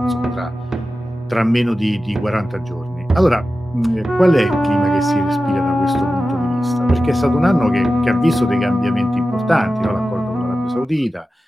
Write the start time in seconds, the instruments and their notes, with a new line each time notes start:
Already playing: duduk B2 B3
0.24 frame drum
0.72 frame drum
2.16 frame drum
3.10 frame drum
4.04 duduk F#4, frame drum
4.51 duduk D4, frame drum
5.44 duduk C#4
5.95 frame drum
6.04 duduk D4
6.12 duduk C#4
6.21 duduk B3
6.30 duduk C#4
6.38 duduk B3
6.89 frame drum
7.85 frame drum
8.33 frame drum
9.31 duduk A3
9.84 frame drum
10.35 duduk B3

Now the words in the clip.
insomma tra, tra meno di, di, 40 giorni. Allora, mh, eh, qual è il clima che si respira da questo punto di vista? Perché è stato un anno che, che ha visto dei cambiamenti importanti, no? l'accordo con l'Arabia Saudita,